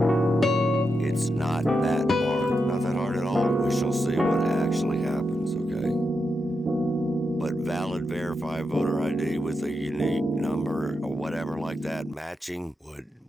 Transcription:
Already playing: tine electric piano C#4 F#4
0.00 tine electric piano A#2 D#3 F#3 A#3 C#4 E4
0.09 tine electric piano F#4
0.42 nylon-string guitar C#5
1.65 tine electric piano D3 A3 B3 C4 G4
2.09 nylon-string guitar B4
2.49 tine electric piano C#3 G#3 A#3 B3 F#4
3.33 tine electric piano C#3 G#3 A#3 B3 F4
3.43 tine electric piano F#4
4.17 tine electric piano E3 G#3 A3 C#4 F#4
4.25 tine electric piano A#3
5.82 tine electric piano D#3 F#3 A#3 B3 F#4
6.66 tine electric piano D#3 F#3 A#3 B3 F#4
8.73 tine electric piano D3 G#3 A#3 C#4 F#4
9.99 tine electric piano D3 G#3 A#3 C#4 E4

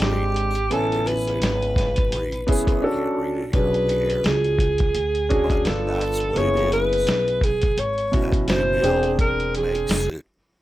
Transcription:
Already playing: grand piano G#3 C4 D4 G4
0.00 upright bass G#1, alto saxophone G4, snare, closed hi-hat
0.36 closed hi-hat
0.55 closed hi-hat
0.70 upright bass A1, grand piano B3 C#4 E4 G#5, alto saxophone A4, closed hi-hat
0.92 closed hi-hat
1.07 alto saxophone B4, closed hi-hat
1.28 closed hi-hat
1.42 upright bass G#1, snare, closed hi-hat
1.62 closed hi-hat
1.76 kick, snare, closed hi-hat
1.96 kick, closed hi-hat
2.12 upright bass A1, closed hi-hat
2.32 closed hi-hat
2.47 grand piano B3 C#4 E4 G#4, kick, closed hi-hat
2.67 muted upright bass stroke, kick, closed hi-hat
2.82 grand piano C#4 D4 F#4 A4
3.53 upright bass B1, grand piano C#4 D4 F#4 G#4, alto saxophone B4, kick, closed hi-hat
3.74 closed hi-hat
3.89 closed hi-hat
4.10 closed hi-hat
4.24 upright bass C#2, alto saxophone G#4, snare, closed hi-hat
4.44 closed hi-hat
4.59 kick, closed hi-hat
4.78 kick, closed hi-hat
4.95 upright bass D2, closed hi-hat
5.15 closed hi-hat
5.29 grand piano C#4 D4 F#4 G#4, kick, closed hi-hat
5.50 kick, closed hi-hat
5.65 upright bass G1, grand piano B3 D4 F4 A4, alto saxophone A4, snare, closed hi-hat
6.01 closed hi-hat
6.20 closed hi-hat
6.35 upright bass F#1, grand piano B3 C#4 E4 G#4, alto saxophone C#5, closed hi-hat
6.57 closed hi-hat
6.72 alto saxophone B4, closed hi-hat
6.93 closed hi-hat
7.07 upright bass B1, snare, closed hi-hat
7.28 closed hi-hat
7.41 alto saxophone G#4, kick, closed hi-hat
7.62 kick, closed hi-hat
7.77 upright bass G#1, alto saxophone C#5, closed hi-hat
7.98 closed hi-hat
8.12 grand piano B2 C#4 E4 F#4, kick, closed hi-hat
8.32 kick, closed hi-hat
8.48 upright bass F#1, alto saxophone C5, snare, closed hi-hat
8.82 upright bass E1, grand piano C4 D4 G#4 G5, closed hi-hat
9.03 closed hi-hat
9.19 alto saxophone A#4, kick, closed hi-hat
9.40 closed hi-hat
9.55 alto saxophone G#4, closed hi-hat
9.75 closed hi-hat
9.89 upright bass F1, snare, closed hi-hat

